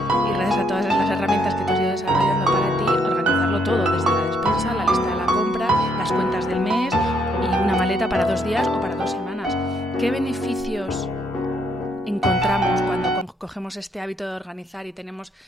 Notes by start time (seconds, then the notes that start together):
Already playing: C#1 C#2 C#6
0.10 G#3 B3 F4 B5
0.51 G#3 B3 F4 G#5
0.90 F#1 F#2 A5
1.28 F#3 A3 F#4 G#5
1.68 F#3 A3 F#4 F#5
2.08 C#1 C#2 A#5
2.15 B5
2.20 A#5
2.47 E3 A#3 F#4 C#6
2.87 E3 A#3 F#4 E6
3.26 F#1 F#2 F#6
3.68 E3 A#3 F#4
3.86 E6
4.06 E3 A#3 F#4 C#6
4.46 D1 D2 B5
4.88 F#3 B3 F#4 D6
5.28 F#3 B3 F#4 C#6
5.69 D1 D2 B5
6.10 F#3 B3 F#4
6.51 F#3 B3 F#4
6.70 B5
6.92 D#1 D#2 A5
7.34 F#3 B3 F#4
7.53 G5
7.73 F#3 B3 F#4 F#5
8.15 E1 E2 E5
8.57 B3 D4 G4 A5
9.00 B3 D4 G4 G5
9.45 F#1 F#2 F#5
9.93 A#3 C#4 F#4
10.41 A#3 C#4 F#4
10.88 C#1 C#2
11.34 A#3 C#4 F#4
11.80 A#3 C#4 F#4
12.23 B1 F#5
12.42 A5
12.62 F#3 D4 F#4 G5
13.04 F#5